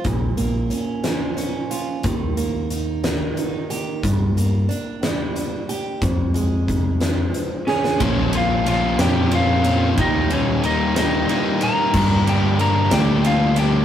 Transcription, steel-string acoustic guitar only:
\new Staff \with { instrumentName = "Steel-string acoustic guitar" } { \time 6/8 \key ees \mixolydian \tempo 4. = 61 bes,8 bes8 des'8 f8 des'8 f'8 | ees8 bes8 ees'8 ees8 ees'8 g'8 | g,8 bes8 d'8 g8 d'8 g'8 | f,8 aes4 f4 aes'8 |
r2. | r2. | r2. | }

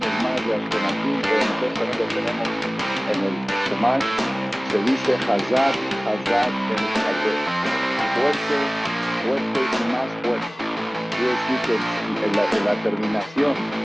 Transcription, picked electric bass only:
\new Staff \with { instrumentName = "Picked electric bass" } { \clef bass \time 4/4 \key a \minor \tempo 4 = 86 a,,16 a,,16 a,,8 f,16 a,,8 g,16 a,,8 a,,16 a,,16 a,,16 a,,16 a,,16 a,,16 | c,16 c,16 c,8 g,16 c,8 a,16 c,8 c,16 c,16 c,16 c,16 c,16 c,16 | c,16 c,16 c,8 g,16 c,8 a,16 d,8. f,16 c,8 c,8 | a,,8. bes,,8 a,,16 a,,16 d,16 a,,16 a,,8 a,,16 r16 a,,16 a,,16 a,,16 |
a,,8. bes,,8 a,,16 a,,16 d,16 a,,16 a,,8 a,,16 r16 a,,16 a,,16 a,,16 | }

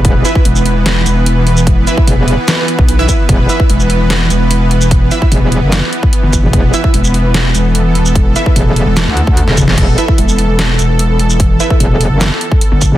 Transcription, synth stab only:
\new Staff \with { instrumentName = "Synth stab" } { \time 4/4 \key c \lydian \tempo 4 = 148 r8 <e' b' e''>16 r2. r16 | r8 <e' b' e''>16 r2 r8 <e' b' e''>16 r8 | r8 <e' b' e''>16 r2. r16 | r8 <e' b' e''>16 r2. r16 |
r8 <e' b' e''>16 r2. r16 | r8 <e' b' e''>16 r2. r16 | r8 <e' b' e''>16 r2. r16 | r8 <e' b' e''>16 r2. r16 | }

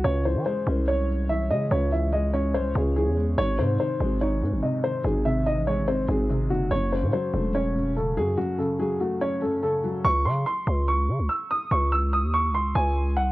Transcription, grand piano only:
\new Staff \with { instrumentName = "Grand piano" } { \time 4/4 \key fis \dorian \tempo 4 = 144 cis''8 bis'8 bis'4 cis''4 e''8 dis''8 | cis''8 e''8 dis''8 cis''8 bis'8 gis'8 gis'4 | cis''8 bis'8 bis'4 cis''4 dis''8 bis'8 | gis'8 e''8 dis''8 cis''8 bis'8 gis'4 fis'8 |
cis''8 bis'8 bis'4 cis''4 a'8 gis'8 | fis'8 a'8 gis'8 fis'8 cis''8 a'8 a'4 | cis'''8 bis''8 bis''4 cis'''4 e'''8 dis'''8 | cis'''8 e'''8 dis'''8 cis'''8 bis''8 gis''4 fis''8 | }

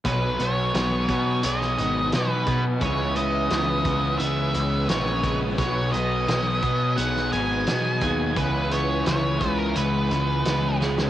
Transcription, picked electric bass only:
\new Staff \with { instrumentName = "Picked electric bass" } { \clef bass \time 4/4 \key b \major \tempo 4 = 86 b,,8 b,,8 b,,8 b,8 b,,8 gis,,8 b,8 b,8 | cis,4 cis,8 cis,8 cis,8 cis,8 ais,,4 | b,,8 b,,8 b,,8 b,8 b,,8 gis,,8 b,8 dis,8 | cis,4 cis,8 cis,8 cis,8 cis,8 cis,4 | }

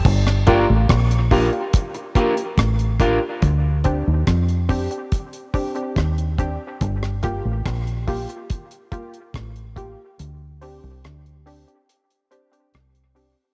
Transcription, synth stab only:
\new Staff \with { instrumentName = "Synth stab" } { \time 4/4 \key g \minor \tempo 4 = 71 r8 <bes f' g'>16 r8. <bes f' g'>16 <f' g'>16 r8 <bes f' g'>16 r8. <bes f' g'>16 r16 | r8 <c' d' g'>16 r8. <c' d' g'>16 <d' g'>16 r8 <c' d' g'>16 <c' d' g'>16 r8 <c' d' g'>16 r16 | r8 <bes f' g'>16 r8. <bes f' g'>16 <f' g'>16 r8 <bes f' g'>16 r8. <bes f' g'>16 r16 | r8 <c' d' g'>16 r8. <c' d' g'>16 <d' g'>16 r8 <c' d' g'>16 <c' d' g'>16 r8 <c' d' g'>16 r16 | }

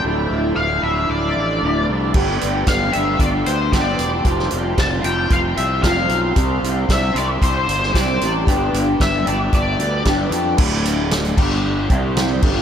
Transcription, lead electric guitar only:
\new Staff \with { instrumentName = "Lead electric guitar" } { \time 4/4 \key g \mixolydian \tempo 4 = 114 r4 f''8 e''8 d''4. r8 | r4 f''8 e''8 d''8 c''8 d''8. r16 | r4 a''8 g''8 f''8 e''8 f''8. r16 | r4 e''8 d''8 c''4 d''8. r16 |
r4 e''8 d''8 d''4 r4 | r1 | }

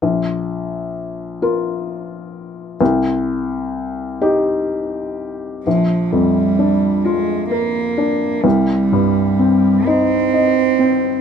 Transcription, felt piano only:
\new Staff \with { instrumentName = "Felt piano" } { \time 6/8 \key bes \mixolydian \tempo 4. = 43 bes,,4. <f' bes'>4. | c,4. <ees' g'>4. | bes,,8 f,8 d'8 f'8 bes'8 d'8 | c,8 g,8 c'8 ees'8 ees''8 c'8 | }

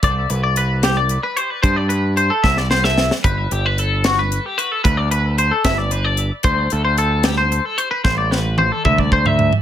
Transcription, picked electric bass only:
\new Staff \with { instrumentName = "Picked electric bass" } { \clef bass \time 6/8 \key c \major \tempo 4. = 75 c,8 c,2 r8 | g,4. c,4. | g,,8 g,,2 r8 | d,4. g,,4. |
d,8 d,2 r8 | a,,4. d,4. | }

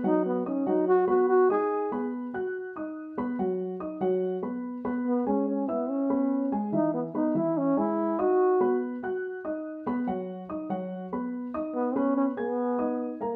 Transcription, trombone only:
\new Staff \with { instrumentName = "Trombone" } { \time 4/4 \key gis \minor \tempo 4 = 144 dis'8 b8 cis'8 dis'8 fis'8 fis'8 fis'8 gis'8~ | gis'4 r2. | r1 | b8 cis'8 cis'8 b8 cis'4. r8 |
dis'8 b8 dis'8 e'8 cis'8 e'4 fis'8~ | fis'4 r2. | r1 | b8 cis'8 cis'8 b2 r8 | }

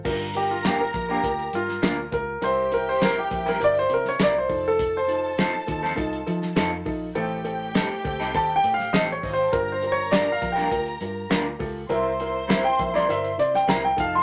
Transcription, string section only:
\new Staff \with { instrumentName = "String section" } { \time 4/4 \key g \minor \tempo 4 = 101 <bes' bes''>2.~ <bes' bes''>8 r8 | <g' g''>2. r8 <a' a''>8~ | <a' a''>2.~ <a' a''>8 r8 | <g' g''>2.~ <g' g''>16. r32 <ees' ees''>32 <f' f''>32 <g' g''>32 <a' a''>32 |
<bes' bes''>2.~ <bes' bes''>8 r8 | <c'' c'''>2. r8 <a' a''>8 | }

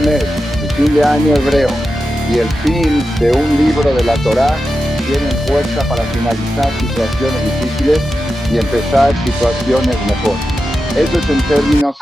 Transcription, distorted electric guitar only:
\new Staff \with { instrumentName = "Distorted electric guitar" } { \clef bass \time 4/4 \key d \minor \tempo 4 = 182 d,8 f,8 bes,8 d,8 d,8 bes,8 a,4 | d,8 d,8 e,8 d,4. d8 d,8 | d,8 f,8 bes,8 d,8 f,4 d,8 bes,8 | d,8 d,8 e,8 d,4. d8 d,8 |
d,8 f,8 bes,8 d,8 d,8 bes,8 a,4 | d,8 d,8 e,8 d,4. d8 d,8 | d,8 f,8 bes,8 d,8 f,4 d,8 bes,8 | <d, a, d>2~ <d, a, d>8 <d, a, d>8 <d, a, d>4 |
<c g c'>2~ <c g c'>8 <c g c'>8 <c g c'>8 <f, c f>8 | }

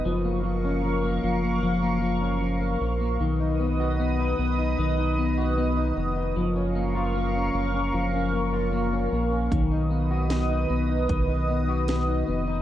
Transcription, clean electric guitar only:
\new Staff \with { instrumentName = "Clean electric guitar" } { \time 4/4 \key fis \major \tempo 4 = 76 eis16 ais16 eis16 cis'16 eis16 ais16 eis16 ais16 eis16 ais16 eis16 cis'16 eis16 ais16 eis16 ais16 | dis16 dis'16 b16 fis'16 b16 dis'16 b16 dis'16 dis16 dis'16 b16 fis'16 b16 dis'16 b16 dis'16 | eis16 cis'16 ais16 eis'16 ais16 cis'16 ais16 cis'16 eis16 cis'16 ais16 eis'16 ais16 cis'16 ais16 cis'16 | dis16 dis'16 b16 fis'16 b16 dis'16 b16 dis'16 dis16 dis'16 b16 fis'16 b16 dis'16 b16 dis'16 | }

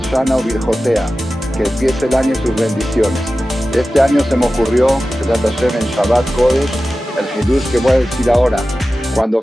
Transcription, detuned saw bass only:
\new Staff \with { instrumentName = "Detuned saw bass" } { \clef bass \time 4/4 \key d \minor \tempo 4 = 130 a,,8 a,,8 a,,8 a,8 a,,8 e,8 a,,8 a,,8 | a,,8 a,,8 a,,8 a,8 a,,8 e,8 a,,8 a,,8 | d,8 d,8 d,8 d,,8 d,8 a,,8 d,8 d,8 | d,8 d,8 d,8 d,,8 d,8 d,8 r4 |
c,8 c,8 c,8 g,,8 c,8 g,,8 c,8 c,8 | }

